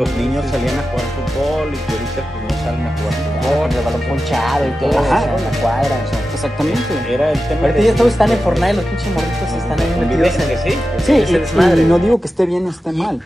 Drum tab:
SD |o--oo-o-oo-ooo--|o--oo-o-oo-ooo--|o--oo-o-oo-ooo--|o--oo-o-oo-ooo--|
BD |o-------o-------|o-------o-------|o-------o-------|o-------o-------|

SD |o--oo-o-oo-ooo--|
BD |o-------o-------|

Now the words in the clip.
los niños Sí, sí. salían a jugar fútbol y que ahorita pues no salen a jugar Sí, fútbol. claro, con el balón O sea, ponchado y todo, Ajá. o sea, en la cuadra. o sea, Exactamente. eh, Era el tema Ahorita de- ya todos están de- en Fortnite, de- los pinches morritos de- están de ahí metidos en, sí. en- sí, en y, ese desmadre. y no digo que esté bien o esté mal.